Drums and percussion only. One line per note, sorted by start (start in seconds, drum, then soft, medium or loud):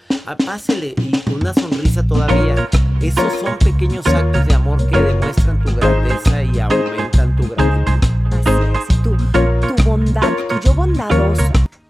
0.10 snare medium
0.39 snare medium
0.69 snare medium
0.97 mid tom medium
1.13 snare medium
1.27 mid tom medium
1.41 floor tom medium
1.57 snare loud
1.72 snare medium
1.85 kick loud
1.85 closed hi-hat medium
2.14 cross-stick medium
2.14 closed hi-hat soft
2.29 closed hi-hat medium
2.57 closed hi-hat soft
2.72 kick loud
2.72 cross-stick loud
2.72 closed hi-hat loud
3.01 closed hi-hat medium
3.17 closed hi-hat medium
3.46 closed hi-hat soft
3.60 kick loud
3.60 closed hi-hat medium
3.90 closed hi-hat medium
4.07 closed hi-hat medium
4.34 closed hi-hat medium
4.50 kick loud
4.50 cross-stick loud
4.50 closed hi-hat medium
4.79 closed hi-hat medium
4.94 closed hi-hat medium
5.22 closed hi-hat medium
5.37 kick loud
5.37 closed hi-hat medium
5.66 cross-stick medium
5.66 closed hi-hat soft
5.81 closed hi-hat medium
6.09 closed hi-hat soft
6.25 kick loud
6.25 cross-stick loud
6.25 closed hi-hat medium
6.54 closed hi-hat medium
6.70 closed hi-hat medium
6.98 closed hi-hat soft
7.13 kick medium
7.13 closed hi-hat medium
7.42 closed hi-hat soft
7.59 closed hi-hat medium
7.87 closed hi-hat medium
8.02 kick loud
8.02 cross-stick medium
8.02 closed hi-hat medium
8.31 closed hi-hat medium
8.47 closed hi-hat medium
8.74 closed hi-hat medium
8.90 kick loud
8.90 closed hi-hat medium
9.19 closed hi-hat soft
9.34 closed hi-hat medium
9.62 closed hi-hat soft
9.77 kick loud
9.77 cross-stick loud
9.77 closed hi-hat loud
10.06 closed hi-hat medium
10.22 closed hi-hat medium
10.51 closed hi-hat soft
10.65 kick loud
10.65 closed hi-hat medium
10.95 closed hi-hat soft
11.11 closed hi-hat medium
11.39 closed hi-hat medium
11.55 kick loud
11.55 cross-stick loud
11.55 closed hi-hat medium